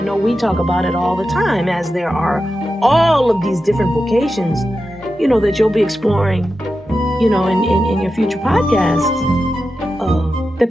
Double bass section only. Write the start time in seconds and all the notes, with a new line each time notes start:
Already playing: D#2
0.49 D#2
1.30 D2
2.10 D#2
2.90 A#1
3.70 C2
4.50 B1
5.29 C2
6.10 G1
6.90 D2
7.69 D#2
8.48 F1
9.27 F1
10.06 D#2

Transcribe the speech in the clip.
know we talk about it all the time as there are all of these different vocations, you know, that you'll be exploring, you know, in, in, in your future podcasts, uh, that